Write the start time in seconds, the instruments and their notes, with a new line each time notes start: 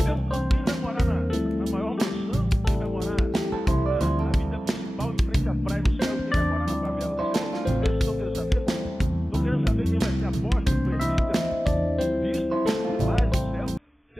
Already playing: tine electric piano A4
0.00 fingered electric bass C2, tine electric piano E3 G3 A3 A#3 D4, muted conga, low conga
0.17 muted conga
0.31 tine electric piano C4 C5, closed hi-hat, high conga
0.51 kick
0.66 snare, closed hi-hat, muted conga, high conga
0.84 muted fingered electric bass stroke, muted conga
0.97 fingered electric bass E2, tine electric piano A#3 A#4, kick, closed hi-hat, high conga, low conga
1.30 fingered electric bass D2, tine electric piano F3 G3 A3 C4 E4 A4, closed hi-hat, high conga
1.51 muted conga
1.66 closed hi-hat, high conga
1.98 tine electric piano G3 G4, snare, closed hi-hat
2.33 fingered electric bass A1, closed hi-hat, high conga, low conga
2.51 kick, closed hi-hat
2.65 tine electric piano G3 A3 C4 E4 A4, kick, closed hi-hat, low conga
2.85 muted conga
3.00 closed hi-hat, high conga
3.19 kick
3.34 clean electric guitar G4, snare, closed hi-hat, high conga
3.52 clean electric guitar C4 A4, muted fingered electric bass stroke, muted conga
3.67 fingered electric bass C2, clean electric guitar E4 C5, kick, closed hi-hat, high conga, low conga
3.86 clean electric guitar D5
4.00 fingered electric bass D2, tine electric piano F3 G3 C4 E4, clean electric guitar E4 C5, closed hi-hat, muted conga, high conga
4.19 clean electric guitar C4 A4, muted conga
4.34 kick, closed hi-hat, high conga
4.67 snare, closed hi-hat, muted conga
4.85 muted conga
5.00 closed hi-hat, high conga, low conga
5.18 kick, closed hi-hat
5.34 fingered electric bass C2, tine electric piano E3 A3 A#3 D4, kick, closed hi-hat, muted conga, low conga
5.68 closed hi-hat, high conga
5.85 kick
5.99 tine electric piano C4 C5, snare, closed hi-hat, muted conga, high conga
6.19 muted fingered electric bass stroke
6.32 fingered electric bass E2, tine electric piano D4 D5, kick, closed hi-hat, high conga, low conga
6.66 fingered electric bass D2, tine electric piano F3 G3 C4 E4, closed hi-hat, muted conga, high conga
6.85 muted conga
7.01 closed hi-hat, high conga
7.19 clean electric guitar E4 C5
7.34 clean electric guitar C4 A4, snare, closed hi-hat, muted conga
7.52 clean electric guitar A3 F4, snare, muted conga
7.65 fingered electric bass A1, tine electric piano C4 C5, closed hi-hat, high conga, low conga
7.83 tine electric piano A3 A4, kick
8.01 kick, closed hi-hat, muted conga, low conga
8.19 muted conga
8.35 closed hi-hat, high conga
8.52 kick
8.66 tine electric piano G3 C4 E4, snare, closed hi-hat, high conga
8.85 muted fingered electric bass stroke, muted conga
9.00 fingered electric bass E2, kick, closed hi-hat, high conga, low conga
9.33 fingered electric bass D2, tine electric piano F3 G3 C4 E4, closed hi-hat, muted conga, high conga
9.52 fingered electric bass D3
9.67 fingered electric bass A2, kick, closed hi-hat, high conga
9.85 fingered electric bass F2, closed hi-hat
10.00 fingered electric bass C2, snare, closed hi-hat, muted conga
10.20 muted conga
10.33 fingered electric bass B1, closed hi-hat, high conga, low conga
10.52 kick
10.66 fingered electric bass C2, tine electric piano E3 A3 A#3 C4 D4 C5, kick, closed hi-hat, muted conga, low conga
10.85 muted conga
10.92 tine electric piano D#5
10.99 tine electric piano E4 E5, closed hi-hat, high conga
11.18 kick
11.34 snare, closed hi-hat, muted conga, high conga
11.51 muted fingered electric bass stroke, muted conga
11.66 fingered electric bass E2, tine electric piano D4 D5, kick, closed hi-hat, high conga, low conga
11.98 fingered electric bass D2, tine electric piano F3 G3 C4 E4 C5, closed hi-hat, high conga
12.33 closed hi-hat, high conga
12.51 clean electric guitar E4 C5
12.66 tine electric piano A3 A4, clean electric guitar C4 A4, snare, closed hi-hat, muted conga
12.84 clean electric guitar A3 F4, muted conga
12.99 fingered electric bass A1, tine electric piano G3 C4 E4, closed hi-hat, high conga, low conga
13.18 kick
13.32 tine electric piano C4 C5, kick, closed hi-hat, muted conga, low conga
13.66 closed hi-hat, high conga